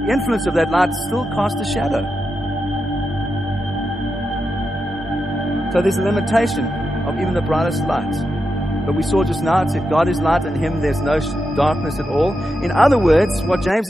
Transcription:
Already playing: G1 G2 D3 A3 G5
1.51 A#3
10.15 D#6
11.37 C3

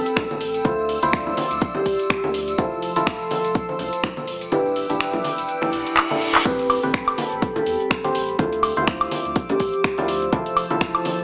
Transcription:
Already playing: C4 G4 A4 B4 G5 B5 E6
0.06 closed hi-hat, tambourine
0.16 finger snap, kick, closed hi-hat, tambourine, low conga
0.30 A1, tambourine, high conga
0.41 open hi-hat
0.54 closed hi-hat, tambourine
0.64 D2 F3 E4 F4 A4 C5 D5 C6 E6, kick, closed hi-hat, tambourine, high conga
0.78 tambourine
0.89 C6, open hi-hat
1.02 D2 E4 F4 C5 E6, closed hi-hat, tambourine, high conga
1.13 finger snap, kick, closed hi-hat, tambourine
1.27 tambourine, low conga
1.37 open hi-hat, high conga
1.51 D2, closed hi-hat, tambourine
1.61 kick, closed hi-hat, tambourine
1.75 G4, tambourine, high conga, low conga
1.86 C2, kick, open hi-hat
1.99 closed hi-hat, tambourine
2.10 finger snap, kick, closed hi-hat
2.24 D2, tambourine, high conga
2.34 open hi-hat
2.47 closed hi-hat, tambourine
2.58 F1 E4 F4 A4 C5 C6 E6, kick, closed hi-hat, high conga
2.72 tambourine
2.82 open hi-hat
2.96 F1 E4 F4 A4, closed hi-hat, tambourine, high conga
3.07 A5, finger snap, kick, closed hi-hat, tambourine
3.20 tambourine
3.31 open hi-hat, high conga
3.45 F1, closed hi-hat, tambourine
3.55 kick, closed hi-hat, tambourine
3.69 C5, tambourine, high conga
3.79 C2, open hi-hat, low conga
3.93 closed hi-hat, tambourine
4.03 finger snap, kick, closed hi-hat, low conga
4.17 E1, tambourine, high conga
4.27 E4 B4 G5 D6 E6, open hi-hat
4.41 G5, closed hi-hat, tambourine
4.52 E1 D4 E4 G4 B4, closed hi-hat, tambourine, high conga
4.66 tambourine
4.72 D5
4.76 open hi-hat
4.90 E1 D4 E4 G4, closed hi-hat, tambourine, high conga
5.00 finger snap, closed hi-hat, tambourine
5.13 tambourine, low conga
5.25 open hi-hat, high conga
5.38 E1, closed hi-hat, tambourine
5.48 closed hi-hat, tambourine, reverse cymbal
5.62 E4, finger snap, tambourine, high conga, low conga
5.73 B1, open hi-hat
5.86 closed hi-hat, tambourine
5.97 finger snap, clap, closed hi-hat, tambourine
6.11 E1 D4 E4 A4, tambourine, high conga
6.21 open hi-hat
6.35 clap, closed hi-hat, tambourine
6.45 A1 C4 G4 A4 B4 G5 B5, kick, closed hi-hat, crash, high conga
6.59 closed hi-hat
6.70 open hi-hat, high woodblock
6.83 A1 C4 G4 B4, closed hi-hat, high conga
6.94 finger snap, kick, closed hi-hat
7.08 closed hi-hat, high woodblock
7.18 open hi-hat, high conga
7.32 A1, closed hi-hat
7.42 kick, closed hi-hat
7.56 A4, closed hi-hat, high conga, low conga
7.66 E2, open hi-hat
7.80 closed hi-hat
7.91 finger snap, kick, closed hi-hat
8.04 A1 C4 G4 C5, closed hi-hat, high conga
8.15 open hi-hat
8.29 closed hi-hat
8.39 D2 F3 E4 F4 A4 C5 D6 E6, kick, closed hi-hat, high conga
8.53 closed hi-hat
8.63 open hi-hat, high woodblock
8.77 D2 E4 F4 C5, closed hi-hat, high conga
8.87 finger snap, kick, closed hi-hat
8.93 E6
9.01 closed hi-hat, high woodblock
9.11 open hi-hat, high conga
9.25 D2 C6, closed hi-hat
9.36 kick, closed hi-hat
9.49 G4, closed hi-hat, high conga, low conga
9.60 A1, kick, open hi-hat
9.74 closed hi-hat
9.84 finger snap, kick, closed hi-hat
9.98 D2 E4 F4 D5, closed hi-hat, high conga
10.08 open hi-hat
10.22 closed hi-hat
10.33 F1 E4 F4 A4 C5 A5, kick, closed hi-hat, high conga
10.46 closed hi-hat
10.57 open hi-hat, high woodblock
10.70 F1 E4 F4 A4, closed hi-hat, high conga
10.81 finger snap, kick, closed hi-hat
10.95 closed hi-hat, high woodblock
11.05 open hi-hat, high conga
11.19 F1, closed hi-hat

